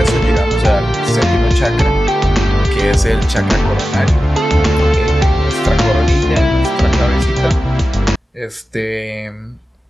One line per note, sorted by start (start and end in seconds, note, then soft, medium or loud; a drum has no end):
0.00 6.32 D3 medium
0.00 6.32 A3 medium
0.00 1.75 A#3 medium
0.00 1.77 F4 medium
0.00 0.64 A4 loud
0.00 0.67 A5 loud
0.08 0.21 A#1 loud
0.08 snare loud
0.08 clap loud
0.08 closed hi-hat medium
0.22 0.35 A#1 medium
0.22 snare soft
0.36 kick medium
0.36 closed hi-hat medium
0.51 0.64 A#1 medium
0.51 closed hi-hat medium
0.65 0.78 A#1 loud
0.65 1.24 G4 loud
0.65 1.24 G5 loud
0.65 kick loud
0.65 closed hi-hat medium
0.79 0.92 A#1 medium
0.94 closed hi-hat medium
1.08 1.21 A#2 medium
1.08 closed hi-hat medium
1.22 1.35 F2 loud
1.22 1.81 F4 medium
1.22 1.81 F5 medium
1.22 snare loud
1.22 clap medium
1.22 closed hi-hat loud
1.36 1.49 A#1 medium
1.51 kick loud
1.51 open hi-hat medium
1.65 1.78 A#1 medium
1.65 closed hi-hat medium
1.79 1.92 G1 loud
1.79 4.05 B3 medium
1.79 4.05 G4 medium
1.79 2.08 A4 loud
1.79 2.09 A5 loud
1.79 kick loud
1.79 closed hi-hat medium
1.94 2.07 G1 medium
2.08 2.90 G4 medium
2.08 2.90 G5 medium
2.08 closed hi-hat medium
2.22 2.35 G1 medium
2.22 closed hi-hat medium
2.22 mid tom medium
2.36 2.49 G1 loud
2.36 snare loud
2.36 clap medium
2.36 closed hi-hat medium
2.51 2.64 G1 medium
2.65 kick medium
2.65 closed hi-hat medium
2.79 2.92 G1 medium
2.79 closed hi-hat medium
2.94 3.07 G1 loud
2.94 kick loud
2.94 closed hi-hat medium
2.94 mid tom medium
3.08 3.21 G1 medium
3.22 kick medium
3.22 snare soft
3.22 closed hi-hat medium
3.36 3.49 G2 medium
3.36 closed hi-hat medium
3.51 3.64 F1 loud
3.51 snare loud
3.51 clap medium
3.51 closed hi-hat medium
3.65 3.78 G1 medium
3.79 open hi-hat medium
3.93 4.07 G2 medium
3.93 closed hi-hat medium
4.08 4.21 D2 loud
4.08 6.34 C4 medium
4.08 6.34 F4 medium
4.08 kick loud
4.08 closed hi-hat medium
4.22 4.35 D2 medium
4.36 5.21 A4 loud
4.36 5.25 A5 loud
4.36 closed hi-hat medium
4.51 4.64 D2 medium
4.51 closed hi-hat medium
4.51 mid tom loud
4.65 4.78 D2 loud
4.65 snare loud
4.65 clap medium
4.65 closed hi-hat medium
4.79 4.92 D2 medium
4.79 snare soft
4.94 kick medium
4.94 closed hi-hat medium
5.08 5.21 D2 medium
5.08 closed hi-hat medium
5.22 5.35 D2 loud
5.22 5.75 G4 loud
5.22 5.75 G5 loud
5.22 kick loud
5.22 closed hi-hat medium
5.36 5.49 D2 medium
5.51 closed hi-hat medium
5.65 5.78 D1 medium
5.65 closed hi-hat medium
5.79 5.92 A1 loud
5.79 6.32 F4 medium
5.79 6.32 F5 medium
5.79 snare loud
5.79 clap medium
5.79 closed hi-hat medium
5.94 6.07 D2 medium
6.08 kick loud
6.08 open hi-hat medium
6.22 6.35 D2 medium
6.22 closed hi-hat medium
6.36 6.49 C2 loud
6.36 8.16 C3 medium
6.36 8.16 G3 medium
6.36 8.16 A#3 medium
6.36 6.63 E4 medium
6.36 8.16 E4 medium
6.36 6.63 E5 medium
6.36 kick loud
6.36 closed hi-hat medium
6.51 6.64 C2 medium
6.65 7.47 G4 medium
6.65 7.47 G5 medium
6.65 closed hi-hat medium
6.79 6.92 C2 medium
6.79 closed hi-hat medium
6.79 mid tom loud
6.94 7.07 C2 loud
6.94 snare loud
6.94 clap medium
6.94 closed hi-hat medium
7.08 7.21 C2 medium
7.22 kick medium
7.22 closed hi-hat medium
7.36 7.49 C2 medium
7.36 closed hi-hat medium
7.51 7.64 C2 loud
7.51 kick loud
7.51 closed hi-hat medium
7.65 7.78 C2 medium
7.79 kick medium
7.79 snare soft
7.79 closed hi-hat medium
7.93 8.07 G1 medium
7.93 closed hi-hat medium
8.08 8.16 G1 loud
8.08 snare loud
8.08 clap loud
8.08 closed hi-hat medium